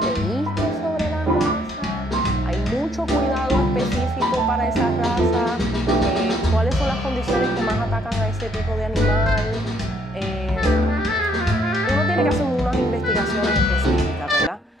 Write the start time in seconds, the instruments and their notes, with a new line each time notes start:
Already playing: grand piano C6
0.01 muted upright bass stroke, snare, ride
0.15 upright bass G2, ride
0.46 grand piano B5
0.56 upright bass F2, grand piano E3 A3 D4 G4, hi-hat pedal, ride
0.99 upright bass E2, ride
1.26 grand piano D3 G3 C4 F4
1.30 grand piano B5
1.40 upright bass D2, hi-hat pedal, ride
1.46 grand piano D6
1.68 muted upright bass stroke, ride
1.82 upright bass C2, ride
2.11 grand piano C6, snare
2.24 upright bass B1, hi-hat pedal, ride
2.53 ride
2.66 upright bass D2, ride
3.08 upright bass C#2, grand piano E3 A3 D4 G4, hi-hat pedal, ride
3.36 ride
3.49 upright bass C2, grand piano D3 G3 C4 F4, ride
3.54 grand piano B5
3.78 grand piano D5, snare
3.92 upright bass E2, hi-hat pedal, ride
3.97 grand piano G5
4.20 grand piano B5, snare
4.33 upright bass D2, ride
4.37 grand piano A5
4.62 grand piano E5
4.75 upright bass F2, grand piano D3 G3 C4 F4, hi-hat pedal, ride
5.03 snare, ride
5.17 upright bass E2, grand piano F3 B3 E4 A4, ride
5.31 snare
5.45 snare
5.59 upright bass B1, snare, hi-hat pedal
5.73 snare
5.87 grand piano E3 A3 D4 G4, snare
6.01 upright bass D2, snare
6.15 snare
6.29 snare
6.43 upright bass E2, snare, hi-hat pedal
6.71 kick, crash
6.86 upright bass C2
7.27 upright bass B1, grand piano G3 C4 F4 B4 D5, hi-hat pedal, ride
7.32 muted trumpet G4
7.42 snare
7.55 snare
7.59 muted trumpet A4
7.70 upright bass A1, ride
7.85 upright bass G1
7.98 upright bass E1
8.11 upright bass G1, hi-hat pedal, ride
8.40 ride
8.53 upright bass E1, ride
8.95 upright bass G1, grand piano E3 A3 D4 G4 B4, snare, hi-hat pedal, ride
9.00 muted trumpet B4
9.23 muted trumpet C5, kick
9.37 upright bass A1, ride
9.52 snare
9.65 snare
9.79 upright bass B1, hi-hat pedal, ride
10.21 upright bass C2, ride
10.49 kick
10.56 muted trumpet A4
10.62 upright bass D2, grand piano E3 A3 D4 G4 B4, hi-hat pedal, ride
10.67 muted trumpet G4
10.77 muted trumpet B3
10.86 muted trumpet D4
10.98 muted trumpet G4
11.04 upright bass E2, ride
11.08 muted trumpet A4
11.20 muted trumpet G#4
11.28 muted trumpet G4
11.33 snare
11.41 muted trumpet F4
11.46 upright bass A2, hi-hat pedal, ride
11.52 muted trumpet E4
11.63 muted trumpet F4
11.73 muted trumpet G4, ride
11.84 muted trumpet A4
11.89 upright bass G2, ride
12.16 grand piano E3 A3 D4 G4 B4
12.31 upright bass F2, hi-hat pedal, ride
12.59 kick, ride
12.72 upright bass E2, grand piano D3 G3 C4 F4 A4, ride
13.03 muted trumpet B4
13.14 upright bass D2, snare, hi-hat pedal
13.19 muted trumpet G4
13.28 snare
13.42 muted trumpet B4, snare
13.56 upright bass C2, kick, crash
13.83 grand piano D3 G3 C4 F4 A4, snare
13.98 upright bass E2, hi-hat pedal, ride
14.29 muted trumpet D5
14.39 upright bass B1, grand piano E3 A3 D4 G4 B4, ride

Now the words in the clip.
¿Leíste sobre la raza? Hay mucho cuidado específico para esa raza. Eh, ¿Cuáles son las condiciones que más atacan a ese tipo de animal? Eh, uno tiene que hacer unas investigaciones específicas, ¿verdad?